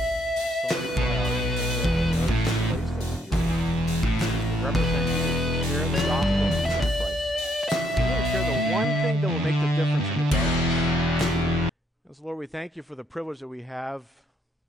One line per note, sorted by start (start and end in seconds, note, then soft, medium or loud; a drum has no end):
0.00 0.74 E5 loud
0.36 open hi-hat medium
0.69 snare loud
0.69 open hi-hat medium
0.73 2.10 B4 medium
0.97 1.81 B1 loud
0.97 1.83 B2 loud
0.97 kick loud
1.25 open hi-hat medium
1.56 open hi-hat medium
1.84 2.25 E1 medium
1.84 2.27 E2 loud
1.84 kick loud
2.13 open hi-hat medium
2.27 2.69 A1 loud
2.27 2.70 A2 loud
2.27 kick loud
2.45 snare loud
2.45 open hi-hat medium
2.72 3.13 E1 medium
2.72 3.09 E2 medium
3.01 open hi-hat medium
3.32 4.00 E1 medium
3.32 4.02 E2 loud
3.32 kick loud
3.32 open hi-hat medium
3.87 open hi-hat medium
4.02 4.71 A1 loud
4.02 4.72 A2 loud
4.02 kick loud
4.19 snare loud
4.19 open hi-hat medium
4.74 6.18 E1 loud
4.74 6.20 E2 loud
4.74 5.59 B4 loud
4.74 kick loud
4.74 open hi-hat medium
5.07 open hi-hat medium
5.63 open hi-hat medium
5.94 6.65 D5 loud
5.94 snare loud
5.94 open hi-hat medium
6.22 6.48 G1 medium
6.22 6.48 G2 loud
6.22 kick loud
6.49 6.80 E1 medium
6.49 6.76 E2 medium
6.49 open hi-hat medium
6.65 6.80 E5 loud
6.65 snare soft
6.80 7.62 D5 loud
6.80 kick loud
6.80 open hi-hat medium
7.38 open hi-hat medium
7.63 7.68 D5 medium
7.69 9.08 E5 medium
7.69 snare loud
7.69 open hi-hat medium
7.97 8.53 B1 medium
7.97 8.56 B2 loud
7.97 kick loud
8.25 open hi-hat medium
8.56 8.83 A2 loud
8.84 9.27 D3 loud
9.27 9.43 E2 loud
9.43 9.98 D3 loud
9.99 10.15 G2 loud
10.16 10.31 D3 loud
10.31 11.69 E1 medium
10.31 11.69 E2 loud
10.31 kick loud
10.31 crash loud
10.31 crash medium
11.19 snare loud
11.19 crash medium